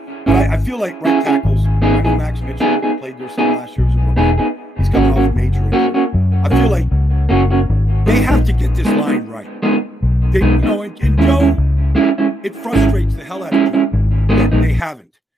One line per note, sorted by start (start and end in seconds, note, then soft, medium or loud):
0.26 0.64 G#1 medium
0.26 0.39 C#4 medium
0.26 0.39 E4 medium
0.26 0.40 G#4 medium
1.05 1.17 C#4 medium
1.05 1.18 E4 medium
1.05 1.18 G#4 medium
1.26 1.35 C#4 medium
1.26 1.34 E4 medium
1.26 1.34 G#4 medium
1.45 2.06 G#1 loud
1.82 1.95 B3 medium
1.82 1.95 D#4 medium
1.82 1.95 G#4 medium
2.05 2.57 A#1 medium
2.05 2.13 B3 soft
2.05 2.12 D#4 medium
2.05 2.12 G#4 medium
2.60 2.73 B3 medium
2.60 2.73 D#4 loud
2.60 2.73 G#4 loud
2.82 2.91 B3 soft
2.82 2.90 D#4 medium
2.82 2.90 G#4 medium
3.38 3.51 B3 medium
3.38 3.51 D#4 medium
3.38 3.51 G#4 medium
3.78 4.14 B1 loud
4.16 4.37 E1 medium
4.16 4.29 B3 medium
4.16 4.29 D#4 medium
4.16 4.30 G#4 medium
4.38 4.46 B3 soft
4.38 4.46 D#4 medium
4.38 4.46 G#4 medium
4.79 4.94 F#1 medium
4.93 5.32 G#1 medium
4.93 5.07 A#3 medium
4.93 5.07 C#4 medium
4.93 5.07 F#4 medium
5.16 5.24 A#3 medium
5.16 5.24 C#4 medium
5.16 5.24 F#4 medium
5.36 5.71 F#1 medium
5.72 5.85 A#3 medium
5.72 5.85 C#4 medium
5.72 5.85 F#4 medium
5.94 6.03 A#3 medium
5.94 6.02 C#4 medium
5.94 6.02 F#4 medium
6.14 6.49 F#2 loud
6.50 6.87 B1 medium
6.50 6.63 A#3 medium
6.50 6.63 C#4 medium
6.50 6.64 F#4 medium
6.92 7.27 C#2 medium
7.29 7.66 F#1 medium
7.29 7.41 A#3 medium
7.29 7.42 C#4 medium
7.29 7.42 F#4 medium
7.51 7.59 A#3 medium
7.51 7.58 C#4 medium
7.51 7.58 F#4 medium
7.70 8.25 G#1 loud
8.06 8.19 G#3 medium
8.06 8.19 B3 medium
8.06 8.19 D#4 medium
8.29 8.81 A#1 medium
8.29 8.37 G#3 soft
8.29 8.37 B3 medium
8.29 8.36 D#4 medium
8.85 8.97 G#3 medium
8.85 8.98 B3 medium
8.85 8.98 D#4 medium
9.06 9.14 G#3 soft
9.06 9.14 B3 medium
9.06 9.14 D#4 medium
9.62 9.75 G#3 medium
9.62 9.75 B3 medium
9.62 9.75 D#4 medium
10.03 10.38 B1 medium
10.41 10.61 B1 medium
10.41 10.53 G#3 medium
10.41 10.54 B3 medium
10.41 10.54 D#4 medium
10.63 10.71 G#3 medium
10.63 10.70 B3 medium
10.63 10.70 D#4 medium
11.03 11.20 C#2 medium
11.18 11.55 D#2 medium
11.18 11.31 G#3 medium
11.18 11.31 C#4 medium
11.18 11.31 E4 medium
11.40 11.48 G#3 medium
11.40 11.48 C#4 medium
11.40 11.48 E4 medium
11.58 11.94 C#2 medium
11.95 12.08 G#3 medium
11.95 12.09 C#4 medium
11.95 12.09 E4 loud
12.18 12.26 G#3 soft
12.18 12.26 C#4 medium
12.18 12.26 E4 medium
12.73 13.11 G#1 medium
12.73 12.86 G#3 medium
12.73 12.86 C#4 medium
12.73 12.87 E4 medium
13.52 13.64 G#3 medium
13.52 13.65 C#4 medium
13.52 13.65 E4 medium
13.73 13.82 G#3 medium
13.73 13.81 C#4 medium
13.73 13.81 E4 medium
13.93 14.49 G#1 loud
14.29 14.42 G#3 medium
14.29 14.43 B3 loud
14.29 14.43 D#4 medium
14.52 14.80 A#1 medium
14.52 14.60 G#3 medium
14.52 14.60 B3 medium
14.52 14.59 D#4 medium